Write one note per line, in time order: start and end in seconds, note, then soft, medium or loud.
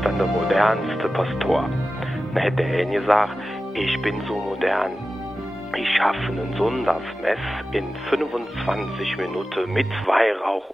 0.00 0.27 C2 medium
0.00 2.32 D#3 medium
0.00 0.82 F3 loud
0.00 2.32 C4 medium
0.00 2.31 D#4 medium
0.00 2.31 G4 medium
0.00 2.35 C5 medium
0.00 0.82 D5 medium
0.00 0.81 F5 loud
0.00 0.82 F5 loud
0.05 0.13 C3 soft
0.14 0.22 C3 soft
0.23 0.31 C3 soft
0.34 0.78 G#3 medium
0.50 0.58 C3 soft
0.59 0.67 C3 medium
0.68 0.76 C3 medium
0.77 0.84 C3 medium
0.81 2.13 D#3 medium
0.81 1.26 A#3 medium
0.81 2.14 C5 medium
0.81 2.11 D#5 medium
0.81 2.14 D#5 medium
0.86 0.93 C3 medium
0.95 1.02 C3 medium
1.03 1.10 C3 medium
1.12 1.18 C3 medium
1.19 1.26 C3 medium
1.26 1.61 C2 medium
1.26 1.34 C3 medium
1.26 1.69 C4 medium
1.35 1.41 C3 medium
1.43 1.49 C3 medium
1.50 1.57 C3 medium
1.58 1.65 C3 medium
1.67 1.73 C3 medium
1.67 2.13 F4 medium
1.74 1.81 C3 medium
1.82 1.90 C3 medium
1.91 1.98 C3 medium
1.99 2.07 C3 medium
2.08 2.15 C3 loud
2.13 2.23 C3 loud
2.13 2.55 D#4 medium
2.24 2.31 C3 loud
2.33 2.40 C3 loud
2.41 2.47 C3 loud
2.48 2.54 C3 loud
2.55 2.88 C2 medium
2.55 2.89 C2 medium
2.55 3.13 C3 medium
2.55 4.93 G3 medium
2.55 4.93 C4 medium
2.55 2.93 D#4 medium
2.55 2.93 D#5 medium
2.96 3.04 C4 medium
2.96 3.04 D#4 medium
2.96 3.38 F4 medium
2.96 3.38 F5 medium
3.38 3.46 C4 medium
3.38 3.46 D#4 medium
3.38 3.77 G4 medium
3.38 3.77 G5 medium
3.76 4.09 C2 medium
3.76 4.10 C2 medium
3.76 4.15 C5 medium
3.76 4.16 C6 medium
4.15 4.25 C4 medium
4.15 4.24 D#4 medium
4.15 4.57 A#4 medium
4.15 4.58 A#5 medium
4.58 4.66 C4 medium
4.58 4.66 D#4 medium
4.58 4.97 G#4 medium
4.58 4.96 G#5 medium
4.96 5.30 B1 medium
4.96 5.30 B2 medium
4.96 7.31 G3 medium
4.96 7.31 D4 medium
4.96 5.36 G4 medium
4.96 5.37 G5 medium
5.36 5.45 G3 medium
5.36 5.45 D4 medium
5.36 5.77 F4 medium
5.36 5.77 F5 medium
5.77 5.85 G3 soft
5.77 5.85 D4 soft
5.77 6.15 G4 medium
5.77 6.16 G5 medium
6.16 6.49 B1 medium
6.16 6.49 B2 medium
6.16 7.35 F4 medium
6.16 7.33 F5 medium
6.56 6.64 G3 medium
6.56 6.64 D4 medium
6.97 7.05 G3 medium
6.97 7.05 D4 soft
7.35 7.67 C2 medium
7.35 7.67 C3 medium
7.35 9.48 G3 medium
7.35 9.48 D#4 medium
7.35 7.74 G4 medium
7.35 7.73 G5 medium
7.74 7.83 G3 medium
7.74 7.82 D#4 medium
7.74 7.95 G#4 medium
7.74 7.94 G#5 medium
7.94 8.14 C5 medium
7.94 8.14 C6 medium
8.14 8.22 G3 medium
8.14 8.22 D#4 soft
8.14 8.51 A#4 medium
8.14 8.44 A#5 medium
8.44 8.50 F6 medium
8.50 8.82 C2 medium
8.50 8.81 C3 medium
8.50 8.88 D#5 medium
8.50 8.88 D#6 medium
8.89 8.97 G3 medium
8.89 8.97 D#4 medium
8.89 9.28 D5 medium
8.89 9.28 D6 medium
9.27 9.35 G3 soft
9.27 9.36 D#4 soft
9.27 9.66 C5 medium
9.27 9.65 C6 medium
9.65 9.97 G#1 medium
9.65 9.96 G#2 medium
9.65 10.04 G3 medium
9.65 10.04 C4 medium
9.65 10.03 A#4 medium
9.65 10.03 A#5 medium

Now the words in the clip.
dann der modernste Pastor? Dann hätte er gesagt, ich bin so modern. Ich schaffe einen Sonntagsmess in 25 Minuten mit Weihrauch